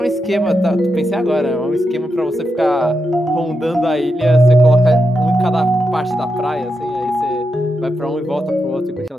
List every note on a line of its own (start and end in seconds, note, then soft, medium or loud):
0.00 0.42 E3 medium
0.00 0.37 E4 soft
0.00 0.14 F#4 soft
0.00 0.30 C#5 medium
0.24 0.47 G#3 soft
0.32 0.46 D#5 medium
0.46 2.76 F#3 medium
0.46 0.76 C#5 medium
0.71 1.08 F4 soft
0.79 0.93 B4 medium
0.94 1.31 A#3 soft
0.94 1.23 A#4 medium
1.17 1.53 F4 soft
1.26 1.40 G#4 medium
1.39 1.77 A#3 soft
1.39 1.73 A#4 medium
1.63 2.00 F4 soft
1.75 2.20 F#4 medium
1.87 2.24 A#3 soft
2.11 2.48 F4 soft
2.22 2.33 G#4 medium
2.34 2.71 A#3 soft
2.34 2.45 A#4 medium
2.46 2.57 B4 medium
2.58 2.80 F4 soft
2.58 2.80 C#5 medium
2.81 4.17 D#3 medium
2.81 3.10 D#5 medium
3.04 3.41 F4 soft
3.13 3.27 F5 medium
3.27 3.64 D#4 soft
3.27 3.72 F#5 medium
3.50 3.88 A#3 soft
3.74 4.12 D#4 medium
3.74 4.19 F5 medium
3.97 4.21 F4 soft
4.21 5.13 B2 medium
4.21 4.28 D#5 medium
4.28 4.34 D#5 medium
4.34 4.41 D#5 medium
4.41 4.82 F#4 soft
4.41 4.48 D#5 medium
4.48 4.54 D#5 medium
4.54 4.60 D#5 medium
4.60 4.66 D#5 medium
4.66 5.06 F#3 soft
4.66 4.72 D#5 medium
4.72 4.78 D#5 medium
4.78 4.85 D#5 medium
4.85 4.89 D#5 medium
4.91 5.15 A#3 soft
4.91 5.14 F5 medium
5.16 7.49 F#3 medium
5.16 5.22 F#5 medium
5.22 5.28 F#5 medium
5.28 5.34 F#5 medium
5.34 5.41 F#5 medium
5.39 5.77 F#4 soft
5.39 5.47 F#5 medium
5.47 5.54 F#5 medium
5.54 5.60 F#5 medium
5.60 6.01 A#3 soft
5.60 5.67 F#5 medium
5.67 5.74 F#5 medium
5.74 5.80 F#5 medium
5.80 5.87 F#5 medium
5.87 6.25 F#4 soft
5.87 5.94 F#5 medium
5.94 6.01 F#5 medium
6.01 6.07 F#5 medium
6.11 6.48 A#3 soft
6.11 6.17 G#5 medium
6.17 6.24 G#5 medium
6.24 6.30 G#5 medium
6.30 6.36 G#5 medium
6.34 6.72 F#4 soft
6.34 6.43 G#5 medium
6.43 6.49 G#5 medium
6.49 6.57 G#5 medium
6.57 6.96 A#3 soft
6.57 6.63 G#5 medium
6.63 6.70 G#5 medium
6.70 6.76 G#5 medium
6.76 6.83 G#5 medium
6.82 7.20 F#4 soft
6.82 6.89 G#5 medium
6.89 6.95 G#5 medium
6.95 7.02 G#5 medium
7.02 7.43 A#3 soft
7.02 7.09 G#5 medium
7.09 7.15 G#5 medium
7.15 7.21 G#5 medium
7.21 7.25 G#5 medium
7.29 7.53 F#4 soft
7.53 8.92 D#3 medium
7.53 7.99 G#4 medium
7.78 8.16 F4 soft
8.01 8.39 D#4 soft
8.01 8.24 A#4 medium
8.25 8.63 F#3 soft
8.25 8.37 B4 soft
8.37 8.49 D#5 medium
8.48 8.87 D#4 soft
8.48 8.94 C#5 medium
8.73 8.97 F4 soft
8.96 9.08 G#2 soft
8.96 9.08 B4 medium